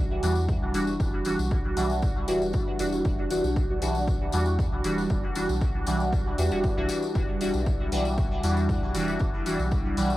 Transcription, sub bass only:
0.00 0.20 B1 loud
0.23 0.59 E2 medium
0.62 0.72 B1 loud
0.74 0.96 E1 loud
1.00 1.36 E1 loud
1.39 1.74 B1 loud
1.77 2.25 B1 loud
2.28 2.39 D1 medium
2.41 2.52 E1 medium
2.79 3.01 E1 loud
3.05 3.41 E1 loud
3.44 3.79 B1 loud
3.82 4.30 B1 loud
4.33 4.69 E2 medium
4.72 4.83 B1 medium
4.84 5.06 E1 loud
5.49 5.84 B1 loud
5.87 6.35 B1 loud
6.38 6.50 E2 loud
6.52 6.73 E1 loud
6.77 6.88 B1 medium
7.15 7.51 E1 loud
7.54 7.89 B1 loud
7.92 8.40 B1 loud
8.43 8.79 E2 medium
8.82 8.93 B1 medium
8.95 9.17 E1 loud
9.20 9.56 E1 loud
9.59 9.94 B1 loud
9.97 10.17 B1 loud

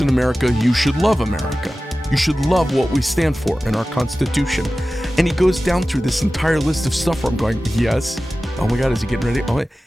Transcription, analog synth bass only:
0.22 0.32 D2 medium
0.35 0.45 D2 medium
0.48 0.58 D2 medium
0.74 0.84 D2 medium
0.87 0.97 D2 loud
1.00 1.10 D2 medium
1.26 1.36 D2 medium
1.39 1.49 D2 medium
1.52 1.62 D2 medium
1.91 2.01 D2 medium
2.04 2.14 A1 medium
2.31 2.40 B1 medium
2.44 2.53 B1 medium
2.57 2.67 B1 medium
2.83 2.93 B1 medium
2.96 3.06 B1 medium
3.09 3.19 B1 medium
3.35 3.45 D2 medium
3.48 3.58 D2 medium
3.61 3.71 D1 medium
4.00 4.10 D2 medium
4.13 4.23 D2 medium
4.39 4.49 A1 medium
4.52 4.62 A1 medium
4.65 4.75 A1 medium
4.91 5.01 A1 medium
5.04 5.14 A1 medium
5.17 5.27 A1 medium
5.44 5.53 A1 medium
5.57 5.66 A1 medium
5.70 5.80 A1 medium
6.09 6.19 A1 medium
6.22 6.32 E2 medium
6.48 6.58 C2 medium
6.61 6.71 C2 medium
6.74 6.84 C2 medium
7.00 7.10 C2 medium
7.13 7.23 C2 medium
7.26 7.36 C2 medium
7.52 7.62 C2 medium
7.65 7.75 C2 loud
7.78 7.88 C2 medium
8.17 8.27 C2 medium
8.30 8.40 G1 medium
8.56 8.66 G1 medium
8.70 8.79 G1 medium
8.83 8.93 G1 medium
9.09 9.19 G1 medium
9.22 9.32 G1 loud
9.35 9.45 G1 medium

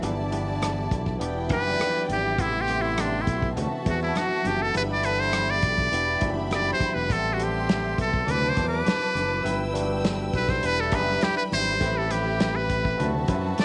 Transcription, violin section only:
0.03 1.18 E4 medium
0.03 1.18 D5 medium
0.03 1.18 A5 medium
1.20 2.36 E4 medium
1.20 2.36 D5 medium
1.20 2.36 G5 medium
2.39 3.54 G4 medium
2.39 3.54 E5 medium
2.39 3.54 C6 medium
3.56 4.72 F#4 medium
3.56 4.72 E5 medium
3.56 4.72 A5 medium
4.74 5.89 G4 medium
4.74 5.89 E5 medium
4.74 5.90 B5 medium
5.91 7.07 G4 medium
5.91 7.07 E5 medium
5.91 7.07 B5 loud
7.09 8.25 G4 medium
7.09 8.25 E5 medium
7.09 8.25 C6 medium
8.27 9.43 B4 medium
8.27 9.43 A5 medium
8.27 9.43 D6 medium
9.44 10.60 B4 medium
9.44 10.60 G5 medium
9.44 10.60 E6 medium
10.63 11.79 G4 medium
10.63 11.78 E5 medium
10.63 11.79 B5 loud
11.80 12.96 G4 medium
11.80 12.96 E5 medium
11.80 12.96 B5 medium
12.98 13.65 F#4 medium
12.98 13.65 E5 medium
12.98 13.65 A5 medium

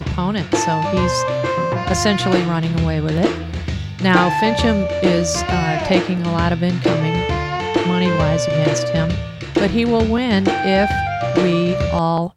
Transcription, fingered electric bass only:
0.06 0.30 D2 medium
0.37 0.48 F#2 medium
0.51 0.75 A2 medium
0.82 0.94 G2 medium
0.97 1.21 B2 medium
1.27 1.39 C3 medium
1.42 1.78 F#1 medium
1.87 2.11 G1 loud
2.18 2.29 B1 medium
2.32 2.56 D2 medium
2.63 2.74 C2 medium
2.77 3.01 E2 medium
3.08 3.20 F2 medium
3.23 3.58 E2 medium
3.68 3.92 G1 medium
3.98 4.10 B1 medium
4.13 4.37 D2 medium
4.43 4.55 C2 medium
4.59 4.82 E2 medium
4.89 5.00 F2 loud
5.03 5.39 E2 medium
5.49 5.73 D2 medium
5.79 5.90 F#2 medium
5.94 6.18 A2 medium
6.24 6.35 G2 medium
6.39 6.63 B2 medium
6.69 6.80 C3 medium
6.84 7.19 B2 medium
7.29 7.53 D2 loud
7.59 7.71 F#2 medium
7.74 7.98 A2 medium
8.04 8.16 G2 medium
8.20 8.44 B2 medium
8.50 8.61 C3 loud
8.64 9.11 B2 medium
9.10 9.34 A1 medium
9.40 9.52 C#2 medium
9.55 9.79 E2 medium
9.85 9.96 D2 medium
10.00 10.24 F#2 medium
10.30 10.42 G2 loud
10.45 10.81 F#1 medium
10.90 11.14 G1 loud
11.21 11.32 B1 loud
11.35 11.59 D2 medium
11.65 11.77 C2 medium
11.81 11.99 E2 medium

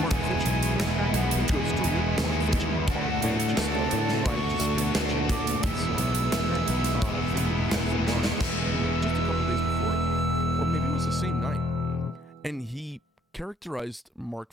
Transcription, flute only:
0.10 1.10 G#5 loud
1.15 1.47 F#5 medium
1.48 2.48 G#5 medium
2.90 3.59 F#5 medium
3.58 4.27 A5 medium
4.25 4.94 C#6 loud
5.29 5.64 D6 medium
5.63 8.05 E6 loud
8.43 11.94 E6 medium

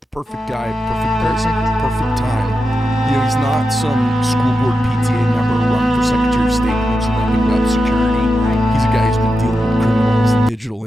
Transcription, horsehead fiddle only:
0.29 2.04 A3 medium
2.02 2.29 B3 medium
2.27 2.38 C4 soft
2.37 2.49 B3 medium
2.48 2.58 A3 medium
2.56 2.63 B3 soft
2.62 3.80 C4 medium
3.79 4.96 B3 medium
4.97 6.70 B3 medium
6.69 7.29 A3 medium
7.28 8.45 B3 medium
8.44 9.30 A3 medium
9.57 10.49 B3 medium

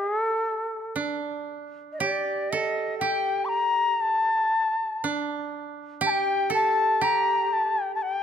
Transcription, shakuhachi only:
0.00 0.07 G4 medium
0.07 0.19 G#4 medium
0.19 0.95 A4 medium
1.92 2.00 D#5 medium
1.99 2.52 D5 medium
2.50 2.98 D#5 medium
2.98 3.47 G5 medium
3.45 4.03 A#5 medium
3.45 3.50 D6 medium
4.01 5.05 A5 medium
6.06 6.52 G5 loud
6.06 6.11 A5 medium
6.54 7.05 A5 medium
7.03 7.54 A#5 medium
7.53 7.82 A5 medium
7.82 7.94 G5 medium
7.95 8.04 A5 medium
8.02 8.22 G5 loud

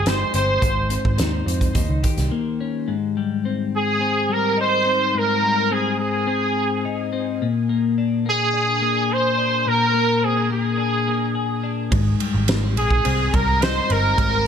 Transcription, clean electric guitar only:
0.00 0.62 F2 medium
0.00 0.33 C4 medium
0.00 0.68 G4 medium
0.05 0.68 G#3 medium
0.34 0.68 C4 medium
0.62 1.81 G#2 medium
0.90 1.45 C4 medium
1.18 2.03 D#4 medium
1.46 1.81 C4 medium
1.75 5.25 D#3 medium
2.03 4.57 G4 medium
2.32 2.94 A#3 medium
2.61 2.94 C#4 medium
2.88 5.13 G#2 medium
3.17 3.73 G3 medium
3.45 4.00 C4 medium
4.01 4.84 C4 medium
4.29 5.41 G3 medium
4.57 6.84 D#4 medium
4.86 5.69 C4 medium
5.14 7.40 G#2 medium
5.42 5.99 G3 medium
5.71 6.26 C4 medium
6.27 7.11 C4 medium
6.85 7.47 D#4 medium
7.13 7.46 C4 medium
7.42 9.65 A#2 medium
7.69 8.25 A#3 medium
7.98 8.52 D4 medium
8.26 8.80 A#3 medium
8.53 9.36 D4 medium
8.82 9.93 A#3 medium
9.10 11.35 G#4 medium
9.37 10.22 D4 medium
9.66 11.91 A#2 medium
9.94 10.49 A#3 medium
10.23 10.37 C4 medium
10.37 10.76 D4 medium
10.50 11.06 A#3 medium
10.78 11.62 D4 medium
11.08 11.98 A#3 medium
11.35 12.24 G#4 medium
11.64 11.98 D4 medium
11.91 14.15 G#2 medium
12.21 12.77 G3 medium
12.49 12.63 A#3 medium
12.63 13.04 C4 medium
13.05 13.88 C4 medium
13.33 14.45 G3 medium
13.61 14.47 D#4 medium
13.89 14.47 C4 medium
14.16 14.47 G#2 medium

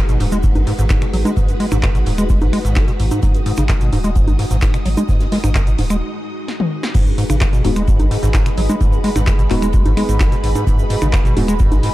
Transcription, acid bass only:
0.09 0.18 B2 medium
0.20 0.27 G#2 loud
0.32 0.38 G#3 loud
0.44 0.57 G#2 medium
0.55 0.62 F#2 medium
0.67 0.73 G#2 loud
0.79 0.85 G#2 loud
0.90 1.00 G#2 medium
1.02 1.06 B2 medium
1.13 1.17 F#3 medium
1.25 1.32 G#3 loud
1.37 1.50 G#2 medium
1.48 1.55 F#2 medium
1.60 1.66 G#3 loud
1.72 1.78 G#2 medium
1.83 1.90 F#2 medium
1.95 1.99 B2 medium
2.07 2.13 G#2 medium
2.18 2.25 G#3 loud
2.30 2.39 G#3 medium
2.42 2.48 G#2 medium
2.53 2.59 G#3 loud
2.65 2.78 G#2 medium
2.76 2.86 D#3 loud
2.88 2.92 B2 medium
3.00 3.06 G#2 medium
3.11 3.21 G#2 medium
3.23 3.36 G#2 medium
3.35 3.41 F#2 medium
3.46 3.53 G#2 loud
3.58 3.64 C#3 medium
3.69 3.73 F#2 loud
3.81 3.91 B2 medium
3.93 3.99 G#2 loud
4.04 4.11 G#3 loud
4.16 4.29 G#2 medium
4.28 4.34 F#2 medium
4.39 4.46 G#2 loud
4.51 4.57 G#2 loud
4.62 4.72 G#2 medium
4.74 4.78 B2 medium
4.86 4.89 F#3 medium
4.97 5.04 G#3 loud
5.09 5.22 G#2 medium
5.20 5.27 F#2 medium
5.32 5.38 G#3 loud
5.44 5.50 G#2 loud
5.55 5.62 F#2 medium
5.67 5.71 B2 medium
5.79 5.85 G#2 medium
5.90 5.97 G#3 loud
6.95 7.08 G#2 medium
7.07 7.13 F#2 medium
7.18 7.24 G#2 loud
7.30 7.36 C#3 medium
7.41 7.45 F#2 loud
7.53 7.63 B2 medium
7.65 7.71 G#2 loud
7.76 7.83 G#3 loud
7.88 8.01 G#2 medium
7.99 8.06 F#2 medium
8.11 8.18 G#2 loud
8.23 8.29 G#2 loud
8.34 8.44 G#2 medium
8.46 8.50 B2 medium
8.58 8.61 F#3 medium
8.69 8.76 G#3 loud
8.81 8.94 G#2 medium
8.93 8.99 F#2 medium
9.04 9.11 G#3 loud
9.16 9.22 G#2 loud
9.27 9.34 F#2 medium
9.39 9.43 B2 medium
9.51 9.57 G#2 medium
9.62 9.69 G#3 loud
9.74 9.84 G#3 medium
9.86 9.92 G#2 medium
9.97 10.04 G#3 loud
10.09 10.22 G#2 medium
10.20 10.30 D#3 loud
10.32 10.36 B2 medium
10.44 10.50 G#2 medium
10.55 10.65 G#2 medium
10.79 10.85 F#2 medium
10.90 10.97 G#2 loud
11.02 11.08 C#3 medium
11.13 11.17 F#2 loud
11.25 11.35 B2 medium
11.37 11.43 G#2 loud
11.48 11.55 G#3 loud
11.60 11.73 G#2 medium
11.72 11.78 F#2 medium
11.83 11.90 G#2 loud

